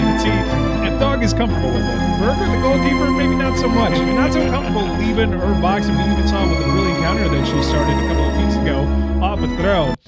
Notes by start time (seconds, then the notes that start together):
Already playing: A1 A3 C4 E4 A5 A6
0.02 A3 E4
0.26 A2 A3
0.50 A2 D3 C4 D5 D6
0.74 E3 A3 E4 E5 E6
1.00 A2 A3
1.24 A2
1.47 F1 F2 F3 G#3 C4 F4 G#5 G#6
1.73 F2 G#3
1.98 F3 C4
2.23 F2 F3
2.46 F2 G#3 C4 C6 C7
2.71 F3 C4
2.96 F2 F3
3.21 F2
3.45 F2 F3 C4 C6 C7
3.70 F2 G#3
3.94 F3 C4
4.18 F2 F3
4.42 F2 F3 G#3 F5 F6
4.66 F3 G#3 C4 G#5 G#6
4.93 F2 F3
5.18 F2
5.40 C#2 C#3 G#3 C#4 E4 G#5 G#6
5.44 G#3 E4
5.67 C#2 E3
5.92 C#3 G#3
6.17 C#2 C#3
6.40 C#2 E3 C#4 C#6 C#7
6.66 C#3 G#3
6.90 C#2 C#3
7.15 C#2
7.39 C#2 C#3 A#3 A#5 A#6
7.64 C#2 E3
7.88 C#3 G#3
8.13 C#2 C#3
8.37 C#2 E3 G#3 G#5 G#6
8.62 C#3 G#3
8.87 C#2 C#3
9.11 C#2
9.35 E1 E2 E3 B3 E4 B5 B6
9.60 E2 G#3 A3 A5 A6
9.85 E3 B3